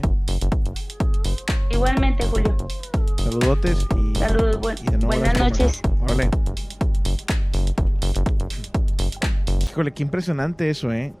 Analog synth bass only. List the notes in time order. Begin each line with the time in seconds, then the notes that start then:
0.04 F#1
0.28 F#1
0.41 F#1
0.66 F#1
1.24 F#1
1.73 F#1
1.97 F#1
2.21 F#1
2.35 F#1
2.59 F#1
3.18 F#1
3.67 F#1
3.91 F#1
4.15 F#1
4.29 F#1
4.53 F#1
5.25 E1
5.60 C#2
5.84 F#1
6.08 F#1
6.22 F#1
6.46 F#1
7.05 F#1
7.54 F#1
7.78 F#1
8.02 F#1
8.16 F#1
8.40 F#1
8.99 F#1
9.47 F#1